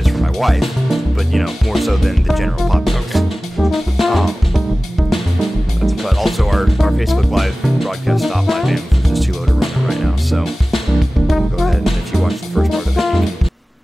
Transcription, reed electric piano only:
X:1
M:4/4
L:1/16
Q:1/4=107
K:Cmix
V:1 name="Reed electric piano"
[E,B,D] z C, [E,B,D] C, z [E,B,D] [B,D] C, [E,B,D] [B,D] z [B,D] C, [B,D] z | [G,A,_E] z F, [G,A,E] F, z [G,A,E] [A,E] F, [G,A,E] z3 [G,A,E] z F, | [G,A,_E] z F, [G,A,E] F, z [G,A,E] [A,E] F, [G,A,E] [A,E] z F, z [G,A,E] [A,E] | [E,B,D] z C, [E,B,D] C, z [E,B,D] [B,D] C, [E,B,D] [B,D] z2 [E,B,D] z C, |
[E,B,D] z C, [E,B,D] C, z [E,B,D] [B,D] C, [E,B,D] [B,D] z2 [E,B,D] C, [E,B,D] | [G,A,_E] z F, [G,A,E] F, z [G,A,E] [A,E] F, [G,A,E] [A,E] z2 [G,A,E] z F, |]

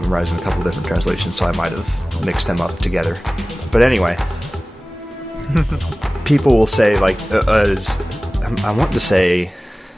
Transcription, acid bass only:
X:1
M:4/4
L:1/16
Q:1/4=130
K:Em
V:1 name="Acid bass" clef=bass
E,, E,, E,, z E,,2 E, E,, G, E,, G,, z E,, E,, E, E,, | E,, E,, E,, z E,,2 E, E,, G, E,, G,, z E,, E,, E, E,, | E,, E,, E,, z E,,2 E, E,, z8 | E,, E,, E,, z E,,2 E, E,, G, E,, G,, z E,, E,, E, E,, |
E,, E,, E,, z E,,2 E, E,, G, E,, G,, z E,, E,, E, E,, |]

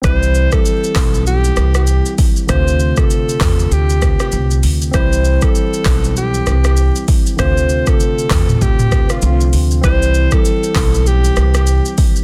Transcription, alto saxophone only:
X:1
M:4/4
L:1/16
Q:"Swing 16ths" 1/4=98
K:C
V:1 name="Alto saxophone"
c3 A4- A G3 G3 z2 | c3 A4- A G3 G3 z2 | c3 A4- A G3 G3 z2 | c3 A4- A G3 F3 z2 |
c3 A4- A G3 G3 z2 |]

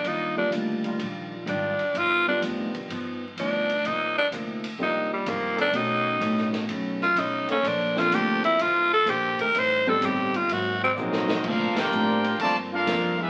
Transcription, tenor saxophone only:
X:1
M:4/4
L:1/8
Q:"Swing" 1/4=126
K:Gm
V:1 name="Tenor saxophone"
E D z4 D2 | F D z4 D2 | E D z2 E G, B, D | ^D4 z F D ^C |
D F G =E F A G B | c A G F _G C z2 | z8 |]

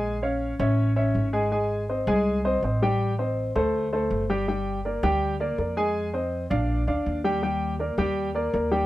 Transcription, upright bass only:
X:1
M:4/4
L:1/8
Q:1/4=163
K:Eb
V:1 name="Upright bass" clef=bass
B,,,3 =A,,,3 _A,,,2- | A,,,3 C,,3 =A,,,2- | =A,,,3 D,,3 G,,,2- | G,,,3 D,,3 F,,2- |
F,,3 B,,,2 D,, E,,2- | E,,3 E,,3 E,,2 |]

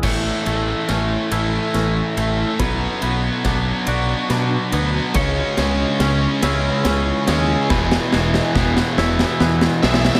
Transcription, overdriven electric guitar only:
X:1
M:6/8
L:1/8
Q:3/8=47
K:A
V:1 name="Overdriven electric guitar" clef=bass
[A,,E,A,] [A,,E,A,] [A,,E,A,] [A,,E,A,]2 [A,,E,A,] | [B,,F,B,] [B,,F,B,] [B,,F,B,] [B,,F,B,]2 [B,,F,B,] | [C,G,C] [C,G,C] [C,G,C] [C,G,C]2 [C,G,C] | [E,,B,,E,] [E,,B,,E,] [E,,B,,E,] [E,,B,,E,]2 [E,,B,,E,] |]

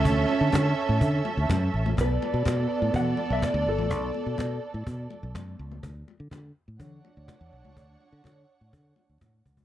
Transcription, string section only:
X:1
M:4/4
L:1/8
Q:1/4=124
K:D
V:1 name="String section"
[CAe]8 | [B,Ad]8- | [B,Ad]8 | z4 [Dcf]4- |
[Dcf]8 |]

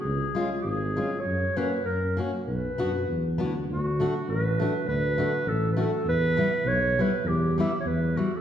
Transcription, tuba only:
X:1
M:2/4
L:1/8
Q:"Swing" 1/4=100
K:F#phr
V:1 name="Tuba" clef=bass
C,, z ^G,,,2 | F,, z F,,2 | B,,, F,, E,, D,, | [K:D] D,,2 A,,,2 |
D,,2 A,,,2 | E,,2 B,,,2 | E,,2 E,,2 |]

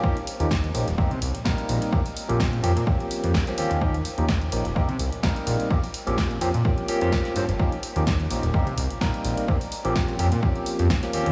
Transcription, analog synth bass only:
X:1
M:4/4
L:1/16
Q:"Swing 16ths" 1/4=127
K:Bbdor
V:1 name="Analog synth bass" clef=bass
z3 E,,3 B,,, E,,, C,, C, C,, B,,, B,,, z B,,, z | z3 B,,,3 F,, B,, z3 F,, B,,, z E,, E,,- | E,,2 z E,,3 B,,, E,,, C,, C, C,, B,,, B,,, z B,,, z | z3 B,,,3 F,, B,, z3 F,, z2 G,, G,,, |
z3 E,,3 B,,, E,,, C,, C, C,, B,,, B,,, z B,,, z | z3 B,,,3 F,, B,, z3 F,, B,,, z E,, E,, |]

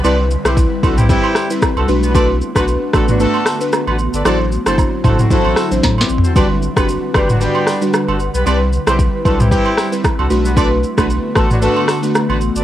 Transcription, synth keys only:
X:1
M:4/4
L:1/16
Q:"Swing 16ths" 1/4=114
K:Bphr
V:1 name="Synth keys"
[G,CEB]2 z [G,CEB]3 [G,CEB]2 [G,CEB]2 z [G,CEB] z2 [A,DFB]2 | [A,DFB]2 z [A,DFB]3 [A,DFB]2 [A,DFB]2 z [A,DFB] z4 | [F,DEc]2 z [F,DEc]3 [F,DEc]2 [F,DEc]2 z [F,DEc] z4 | [G,DFB]2 z [G,DFB]3 [G,DFB]2 [G,DFB]2 z [G,DFB] z4 |
[G,CEB]2 z [G,CEB]3 [G,CEB]2 [G,CEB]2 z [G,CEB] z2 [A,DFB]2 | [A,DFB]2 z [A,DFB]3 [A,DFB]2 [A,DFB]2 z [A,DFB] z4 |]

